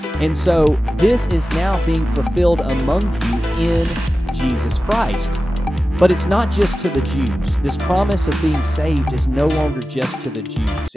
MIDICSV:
0, 0, Header, 1, 7, 480
1, 0, Start_track
1, 0, Tempo, 425532
1, 756, Time_signature, 4, 2, 24, 8
1, 12273, End_track
2, 0, Start_track
2, 0, Title_t, "Synth stab"
2, 0, Program_c, 0, 62
2, 36, Note_on_c, 0, 67, 87
2, 37, Note_on_c, 0, 64, 90
2, 37, Note_on_c, 0, 71, 102
2, 160, Note_off_c, 0, 64, 0
2, 160, Note_off_c, 0, 67, 0
2, 161, Note_off_c, 0, 71, 0
2, 1116, Note_on_c, 0, 64, 88
2, 1116, Note_on_c, 0, 69, 78
2, 1116, Note_on_c, 0, 71, 95
2, 1314, Note_off_c, 0, 64, 0
2, 1314, Note_off_c, 0, 69, 0
2, 1314, Note_off_c, 0, 71, 0
2, 1956, Note_on_c, 0, 64, 92
2, 1956, Note_on_c, 0, 69, 84
2, 1956, Note_on_c, 0, 71, 104
2, 2080, Note_off_c, 0, 64, 0
2, 2080, Note_off_c, 0, 69, 0
2, 2080, Note_off_c, 0, 71, 0
2, 3035, Note_on_c, 0, 64, 86
2, 3035, Note_on_c, 0, 69, 78
2, 3035, Note_on_c, 0, 71, 95
2, 3234, Note_off_c, 0, 64, 0
2, 3234, Note_off_c, 0, 69, 0
2, 3234, Note_off_c, 0, 71, 0
2, 3875, Note_on_c, 0, 64, 89
2, 3875, Note_on_c, 0, 71, 102
2, 3876, Note_on_c, 0, 69, 84
2, 4000, Note_off_c, 0, 64, 0
2, 4000, Note_off_c, 0, 69, 0
2, 4000, Note_off_c, 0, 71, 0
2, 4956, Note_on_c, 0, 64, 86
2, 4956, Note_on_c, 0, 67, 78
2, 4956, Note_on_c, 0, 71, 98
2, 5154, Note_off_c, 0, 64, 0
2, 5154, Note_off_c, 0, 67, 0
2, 5154, Note_off_c, 0, 71, 0
2, 5795, Note_on_c, 0, 71, 102
2, 5796, Note_on_c, 0, 64, 93
2, 5796, Note_on_c, 0, 67, 84
2, 5920, Note_off_c, 0, 64, 0
2, 5920, Note_off_c, 0, 67, 0
2, 5920, Note_off_c, 0, 71, 0
2, 6876, Note_on_c, 0, 64, 83
2, 6876, Note_on_c, 0, 67, 78
2, 6876, Note_on_c, 0, 71, 95
2, 7074, Note_off_c, 0, 64, 0
2, 7074, Note_off_c, 0, 67, 0
2, 7074, Note_off_c, 0, 71, 0
2, 7716, Note_on_c, 0, 64, 90
2, 7716, Note_on_c, 0, 67, 85
2, 7717, Note_on_c, 0, 71, 104
2, 7840, Note_off_c, 0, 64, 0
2, 7840, Note_off_c, 0, 67, 0
2, 7840, Note_off_c, 0, 71, 0
2, 8796, Note_on_c, 0, 64, 86
2, 8796, Note_on_c, 0, 65, 78
2, 8796, Note_on_c, 0, 74, 95
2, 8994, Note_off_c, 0, 64, 0
2, 8994, Note_off_c, 0, 65, 0
2, 8994, Note_off_c, 0, 74, 0
2, 9636, Note_on_c, 0, 64, 92
2, 9636, Note_on_c, 0, 65, 85
2, 9636, Note_on_c, 0, 74, 98
2, 9760, Note_off_c, 0, 64, 0
2, 9760, Note_off_c, 0, 65, 0
2, 9760, Note_off_c, 0, 74, 0
2, 10716, Note_on_c, 0, 64, 86
2, 10716, Note_on_c, 0, 65, 79
2, 10716, Note_on_c, 0, 74, 97
2, 10914, Note_off_c, 0, 64, 0
2, 10914, Note_off_c, 0, 65, 0
2, 10914, Note_off_c, 0, 74, 0
2, 12035, Note_on_c, 0, 64, 78
2, 12035, Note_on_c, 0, 65, 72
2, 12035, Note_on_c, 0, 74, 86
2, 12160, Note_off_c, 0, 64, 0
2, 12160, Note_off_c, 0, 65, 0
2, 12160, Note_off_c, 0, 74, 0
2, 12273, End_track
3, 0, Start_track
3, 0, Title_t, "Ambient pad"
3, 0, Program_c, 1, 92
3, 0, Note_on_c, 1, 55, 81
3, 0, Note_on_c, 1, 59, 73
3, 0, Note_on_c, 1, 64, 73
3, 710, Note_off_c, 1, 64, 0
3, 717, Note_off_c, 1, 59, 0
3, 718, Note_off_c, 1, 55, 0
3, 755, Note_on_c, 1, 57, 81
3, 755, Note_on_c, 1, 64, 89
3, 756, Note_on_c, 1, 59, 75
3, 4557, Note_off_c, 1, 57, 0
3, 4557, Note_off_c, 1, 59, 0
3, 4596, Note_on_c, 1, 55, 84
3, 4597, Note_on_c, 1, 59, 74
3, 8397, Note_off_c, 1, 55, 0
3, 8398, Note_off_c, 1, 59, 0
3, 8436, Note_on_c, 1, 50, 83
3, 8436, Note_on_c, 1, 62, 74
3, 8436, Note_on_c, 1, 65, 74
3, 8436, Note_on_c, 1, 69, 90
3, 12230, Note_off_c, 1, 64, 0
3, 12237, Note_off_c, 1, 50, 0
3, 12237, Note_off_c, 1, 62, 0
3, 12237, Note_off_c, 1, 69, 0
3, 12238, Note_off_c, 1, 65, 0
3, 12273, End_track
4, 0, Start_track
4, 0, Title_t, "Wobble bass"
4, 0, Program_c, 2, 39
4, 156, Note_on_c, 2, 38, 102
4, 617, Note_off_c, 2, 38, 0
4, 635, Note_on_c, 2, 28, 103
4, 736, Note_off_c, 2, 28, 0
4, 755, Note_on_c, 2, 33, 94
4, 1216, Note_off_c, 2, 33, 0
4, 1235, Note_on_c, 2, 31, 95
4, 1456, Note_off_c, 2, 31, 0
4, 2555, Note_on_c, 2, 31, 101
4, 3256, Note_off_c, 2, 31, 0
4, 3515, Note_on_c, 2, 33, 97
4, 3976, Note_off_c, 2, 33, 0
4, 3995, Note_on_c, 2, 33, 97
4, 4456, Note_off_c, 2, 33, 0
4, 4595, Note_on_c, 2, 28, 97
4, 5056, Note_off_c, 2, 28, 0
4, 5075, Note_on_c, 2, 38, 95
4, 5296, Note_off_c, 2, 38, 0
4, 6395, Note_on_c, 2, 38, 100
4, 7096, Note_off_c, 2, 38, 0
4, 7835, Note_on_c, 2, 38, 98
4, 8296, Note_off_c, 2, 38, 0
4, 8315, Note_on_c, 2, 28, 103
4, 8416, Note_off_c, 2, 28, 0
4, 8435, Note_on_c, 2, 38, 95
4, 8896, Note_off_c, 2, 38, 0
4, 8915, Note_on_c, 2, 36, 98
4, 9136, Note_off_c, 2, 36, 0
4, 10236, Note_on_c, 2, 36, 103
4, 10937, Note_off_c, 2, 36, 0
4, 11915, Note_on_c, 2, 38, 97
4, 12136, Note_off_c, 2, 38, 0
4, 12273, End_track
5, 0, Start_track
5, 0, Title_t, "Detuned saw bass"
5, 0, Program_c, 3, 39
5, 1475, Note_on_c, 3, 33, 99
5, 2176, Note_off_c, 3, 33, 0
5, 2196, Note_on_c, 3, 33, 96
5, 2297, Note_off_c, 3, 33, 0
5, 2316, Note_on_c, 3, 33, 93
5, 2537, Note_off_c, 3, 33, 0
5, 3275, Note_on_c, 3, 33, 97
5, 3496, Note_off_c, 3, 33, 0
5, 4475, Note_on_c, 3, 33, 101
5, 4576, Note_off_c, 3, 33, 0
5, 5315, Note_on_c, 3, 28, 99
5, 6016, Note_off_c, 3, 28, 0
5, 6035, Note_on_c, 3, 28, 98
5, 6137, Note_off_c, 3, 28, 0
5, 6156, Note_on_c, 3, 28, 94
5, 6377, Note_off_c, 3, 28, 0
5, 7116, Note_on_c, 3, 38, 98
5, 7577, Note_off_c, 3, 38, 0
5, 9155, Note_on_c, 3, 38, 99
5, 9856, Note_off_c, 3, 38, 0
5, 9876, Note_on_c, 3, 38, 100
5, 9977, Note_off_c, 3, 38, 0
5, 9996, Note_on_c, 3, 38, 96
5, 10217, Note_off_c, 3, 38, 0
5, 12156, Note_on_c, 3, 38, 99
5, 12256, Note_off_c, 3, 38, 0
5, 12273, End_track
6, 0, Start_track
6, 0, Title_t, "Reverse cymbal"
6, 0, Program_c, 4, 119
6, 3635, Note_on_c, 4, 60, 64
6, 4595, Note_off_c, 4, 60, 0
6, 12273, End_track
7, 0, Start_track
7, 0, Title_t, "Drums"
7, 35, Note_on_c, 9, 42, 52
7, 147, Note_off_c, 9, 42, 0
7, 155, Note_on_c, 9, 42, 38
7, 268, Note_off_c, 9, 42, 0
7, 275, Note_on_c, 9, 42, 82
7, 387, Note_off_c, 9, 42, 0
7, 515, Note_on_c, 9, 42, 62
7, 627, Note_off_c, 9, 42, 0
7, 754, Note_on_c, 9, 42, 82
7, 755, Note_on_c, 9, 36, 114
7, 867, Note_off_c, 9, 42, 0
7, 868, Note_off_c, 9, 36, 0
7, 994, Note_on_c, 9, 42, 54
7, 994, Note_on_c, 9, 77, 64
7, 1107, Note_off_c, 9, 42, 0
7, 1107, Note_off_c, 9, 77, 0
7, 1115, Note_on_c, 9, 42, 38
7, 1228, Note_off_c, 9, 42, 0
7, 1235, Note_on_c, 9, 42, 54
7, 1348, Note_off_c, 9, 42, 0
7, 1475, Note_on_c, 9, 36, 60
7, 1475, Note_on_c, 9, 42, 85
7, 1587, Note_off_c, 9, 42, 0
7, 1588, Note_off_c, 9, 36, 0
7, 1715, Note_on_c, 9, 38, 120
7, 1715, Note_on_c, 9, 39, 87
7, 1715, Note_on_c, 9, 42, 84
7, 1827, Note_off_c, 9, 38, 0
7, 1827, Note_off_c, 9, 39, 0
7, 1827, Note_off_c, 9, 42, 0
7, 1955, Note_on_c, 9, 42, 53
7, 1955, Note_on_c, 9, 77, 55
7, 2067, Note_off_c, 9, 42, 0
7, 2067, Note_off_c, 9, 77, 0
7, 2075, Note_on_c, 9, 42, 39
7, 2188, Note_off_c, 9, 42, 0
7, 2195, Note_on_c, 9, 42, 84
7, 2308, Note_off_c, 9, 42, 0
7, 2435, Note_on_c, 9, 42, 67
7, 2548, Note_off_c, 9, 42, 0
7, 2555, Note_on_c, 9, 77, 86
7, 2668, Note_off_c, 9, 77, 0
7, 2675, Note_on_c, 9, 36, 120
7, 2675, Note_on_c, 9, 42, 84
7, 2788, Note_off_c, 9, 36, 0
7, 2788, Note_off_c, 9, 42, 0
7, 2916, Note_on_c, 9, 42, 56
7, 2916, Note_on_c, 9, 77, 65
7, 3028, Note_off_c, 9, 42, 0
7, 3028, Note_off_c, 9, 77, 0
7, 3035, Note_on_c, 9, 42, 39
7, 3148, Note_off_c, 9, 42, 0
7, 3155, Note_on_c, 9, 42, 58
7, 3267, Note_off_c, 9, 42, 0
7, 3395, Note_on_c, 9, 42, 85
7, 3508, Note_off_c, 9, 42, 0
7, 3635, Note_on_c, 9, 38, 117
7, 3635, Note_on_c, 9, 39, 92
7, 3635, Note_on_c, 9, 42, 87
7, 3748, Note_off_c, 9, 38, 0
7, 3748, Note_off_c, 9, 39, 0
7, 3748, Note_off_c, 9, 42, 0
7, 3755, Note_on_c, 9, 77, 65
7, 3868, Note_off_c, 9, 77, 0
7, 3875, Note_on_c, 9, 42, 55
7, 3988, Note_off_c, 9, 42, 0
7, 3995, Note_on_c, 9, 42, 40
7, 4108, Note_off_c, 9, 42, 0
7, 4115, Note_on_c, 9, 42, 84
7, 4228, Note_off_c, 9, 42, 0
7, 4235, Note_on_c, 9, 36, 62
7, 4348, Note_off_c, 9, 36, 0
7, 4355, Note_on_c, 9, 38, 63
7, 4355, Note_on_c, 9, 42, 68
7, 4468, Note_off_c, 9, 38, 0
7, 4468, Note_off_c, 9, 42, 0
7, 4476, Note_on_c, 9, 38, 75
7, 4588, Note_off_c, 9, 38, 0
7, 4595, Note_on_c, 9, 36, 122
7, 4595, Note_on_c, 9, 42, 80
7, 4708, Note_off_c, 9, 36, 0
7, 4708, Note_off_c, 9, 42, 0
7, 4836, Note_on_c, 9, 42, 54
7, 4836, Note_on_c, 9, 77, 62
7, 4948, Note_off_c, 9, 42, 0
7, 4948, Note_off_c, 9, 77, 0
7, 4956, Note_on_c, 9, 42, 39
7, 5068, Note_off_c, 9, 42, 0
7, 5075, Note_on_c, 9, 42, 57
7, 5188, Note_off_c, 9, 42, 0
7, 5315, Note_on_c, 9, 36, 63
7, 5315, Note_on_c, 9, 42, 85
7, 5427, Note_off_c, 9, 42, 0
7, 5428, Note_off_c, 9, 36, 0
7, 5555, Note_on_c, 9, 38, 125
7, 5555, Note_on_c, 9, 39, 95
7, 5555, Note_on_c, 9, 42, 82
7, 5668, Note_off_c, 9, 38, 0
7, 5668, Note_off_c, 9, 39, 0
7, 5668, Note_off_c, 9, 42, 0
7, 5795, Note_on_c, 9, 42, 54
7, 5795, Note_on_c, 9, 77, 51
7, 5908, Note_off_c, 9, 42, 0
7, 5908, Note_off_c, 9, 77, 0
7, 5915, Note_on_c, 9, 42, 39
7, 6028, Note_off_c, 9, 42, 0
7, 6035, Note_on_c, 9, 42, 83
7, 6148, Note_off_c, 9, 42, 0
7, 6276, Note_on_c, 9, 42, 66
7, 6388, Note_off_c, 9, 42, 0
7, 6396, Note_on_c, 9, 77, 84
7, 6509, Note_off_c, 9, 77, 0
7, 6515, Note_on_c, 9, 36, 127
7, 6516, Note_on_c, 9, 42, 79
7, 6628, Note_off_c, 9, 36, 0
7, 6628, Note_off_c, 9, 42, 0
7, 6755, Note_on_c, 9, 42, 55
7, 6868, Note_off_c, 9, 42, 0
7, 6876, Note_on_c, 9, 42, 38
7, 6989, Note_off_c, 9, 42, 0
7, 6995, Note_on_c, 9, 42, 56
7, 7108, Note_off_c, 9, 42, 0
7, 7235, Note_on_c, 9, 42, 82
7, 7348, Note_off_c, 9, 42, 0
7, 7475, Note_on_c, 9, 38, 127
7, 7475, Note_on_c, 9, 39, 100
7, 7475, Note_on_c, 9, 42, 85
7, 7588, Note_off_c, 9, 38, 0
7, 7588, Note_off_c, 9, 39, 0
7, 7588, Note_off_c, 9, 42, 0
7, 7596, Note_on_c, 9, 77, 60
7, 7709, Note_off_c, 9, 77, 0
7, 7715, Note_on_c, 9, 42, 53
7, 7828, Note_off_c, 9, 42, 0
7, 7836, Note_on_c, 9, 42, 39
7, 7949, Note_off_c, 9, 42, 0
7, 7955, Note_on_c, 9, 42, 81
7, 8068, Note_off_c, 9, 42, 0
7, 8195, Note_on_c, 9, 42, 65
7, 8308, Note_off_c, 9, 42, 0
7, 8435, Note_on_c, 9, 36, 127
7, 8435, Note_on_c, 9, 42, 75
7, 8548, Note_off_c, 9, 36, 0
7, 8548, Note_off_c, 9, 42, 0
7, 8675, Note_on_c, 9, 42, 52
7, 8675, Note_on_c, 9, 77, 59
7, 8788, Note_off_c, 9, 42, 0
7, 8788, Note_off_c, 9, 77, 0
7, 8795, Note_on_c, 9, 42, 37
7, 8908, Note_off_c, 9, 42, 0
7, 8915, Note_on_c, 9, 42, 52
7, 9028, Note_off_c, 9, 42, 0
7, 9155, Note_on_c, 9, 36, 67
7, 9155, Note_on_c, 9, 42, 79
7, 9267, Note_off_c, 9, 42, 0
7, 9268, Note_off_c, 9, 36, 0
7, 9394, Note_on_c, 9, 38, 127
7, 9394, Note_on_c, 9, 39, 92
7, 9394, Note_on_c, 9, 42, 79
7, 9507, Note_off_c, 9, 38, 0
7, 9507, Note_off_c, 9, 39, 0
7, 9507, Note_off_c, 9, 42, 0
7, 9635, Note_on_c, 9, 42, 50
7, 9635, Note_on_c, 9, 77, 51
7, 9747, Note_off_c, 9, 42, 0
7, 9747, Note_off_c, 9, 77, 0
7, 9756, Note_on_c, 9, 42, 37
7, 9868, Note_off_c, 9, 42, 0
7, 9875, Note_on_c, 9, 42, 80
7, 9988, Note_off_c, 9, 42, 0
7, 10115, Note_on_c, 9, 42, 61
7, 10228, Note_off_c, 9, 42, 0
7, 10235, Note_on_c, 9, 77, 77
7, 10348, Note_off_c, 9, 77, 0
7, 10354, Note_on_c, 9, 42, 77
7, 10355, Note_on_c, 9, 36, 127
7, 10467, Note_off_c, 9, 42, 0
7, 10468, Note_off_c, 9, 36, 0
7, 10594, Note_on_c, 9, 42, 51
7, 10707, Note_off_c, 9, 42, 0
7, 10715, Note_on_c, 9, 42, 35
7, 10827, Note_off_c, 9, 42, 0
7, 10834, Note_on_c, 9, 42, 50
7, 10947, Note_off_c, 9, 42, 0
7, 11074, Note_on_c, 9, 42, 78
7, 11186, Note_off_c, 9, 42, 0
7, 11314, Note_on_c, 9, 38, 127
7, 11314, Note_on_c, 9, 39, 91
7, 11314, Note_on_c, 9, 42, 77
7, 11426, Note_off_c, 9, 38, 0
7, 11426, Note_off_c, 9, 39, 0
7, 11426, Note_off_c, 9, 42, 0
7, 11434, Note_on_c, 9, 77, 64
7, 11547, Note_off_c, 9, 77, 0
7, 11554, Note_on_c, 9, 42, 50
7, 11667, Note_off_c, 9, 42, 0
7, 11675, Note_on_c, 9, 42, 36
7, 11787, Note_off_c, 9, 42, 0
7, 11794, Note_on_c, 9, 42, 77
7, 11906, Note_off_c, 9, 42, 0
7, 11915, Note_on_c, 9, 36, 66
7, 12028, Note_off_c, 9, 36, 0
7, 12034, Note_on_c, 9, 42, 59
7, 12147, Note_off_c, 9, 42, 0
7, 12273, End_track
0, 0, End_of_file